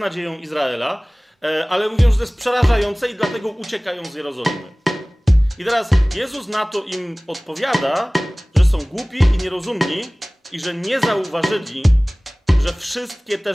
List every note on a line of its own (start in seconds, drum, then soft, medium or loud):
1.99 kick loud
1.99 closed hi-hat medium
2.41 closed hi-hat soft
2.63 kick medium
2.63 cross-stick medium
2.81 closed hi-hat medium
3.23 cross-stick medium
3.23 closed hi-hat medium
3.64 closed hi-hat medium
4.05 closed hi-hat medium
4.45 cross-stick medium
4.45 closed hi-hat medium
4.86 cross-stick medium
4.86 closed hi-hat soft
5.28 kick loud
5.28 closed hi-hat medium
5.28 shaker medium
5.50 shaker medium
5.70 closed hi-hat soft
5.70 shaker medium
5.92 kick medium
5.92 cross-stick medium
5.92 shaker medium
6.11 closed hi-hat medium
6.11 shaker medium
6.34 shaker soft
6.52 closed hi-hat medium
6.52 shaker medium
6.73 shaker medium
6.92 closed hi-hat medium
6.92 shaker medium
7.17 shaker soft
7.34 closed hi-hat soft
7.34 shaker medium
7.56 shaker soft
7.73 cross-stick medium
7.73 closed hi-hat medium
7.73 shaker medium
7.96 shaker soft
8.15 cross-stick medium
8.15 closed hi-hat soft
8.15 shaker soft
8.37 shaker medium
8.56 kick loud
8.56 closed hi-hat medium
8.56 shaker medium
8.80 shaker medium
8.98 closed hi-hat medium
8.98 shaker medium
9.21 kick medium
9.21 cross-stick medium
9.21 shaker medium
9.39 closed hi-hat medium
9.39 shaker medium
9.63 shaker soft
9.81 cross-stick medium
9.81 closed hi-hat medium
9.81 shaker medium
10.02 shaker medium
10.22 closed hi-hat medium
10.22 shaker medium
10.45 shaker soft
10.63 closed hi-hat soft
10.63 shaker medium
10.84 shaker soft
11.02 cross-stick medium
11.02 closed hi-hat medium
11.02 shaker medium
11.24 shaker medium
11.43 cross-stick medium
11.43 closed hi-hat soft
11.43 shaker soft
11.66 shaker medium
11.84 kick loud
11.84 closed hi-hat medium
11.84 shaker medium
12.07 shaker medium
12.26 closed hi-hat medium
12.26 shaker soft
12.48 kick medium
12.48 cross-stick medium
12.48 shaker medium
12.67 closed hi-hat medium
12.67 shaker medium
12.90 shaker soft
13.10 closed hi-hat soft
13.10 shaker medium
13.30 shaker medium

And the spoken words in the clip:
nadzieją Izraela, e, ale mówią, że to jest przerażające i dlatego uciekają z Jerozolimy. I teraz Jezus na to im odpowiada, że są głupi i nierozumni i że nie zauważyli, że wszystkie te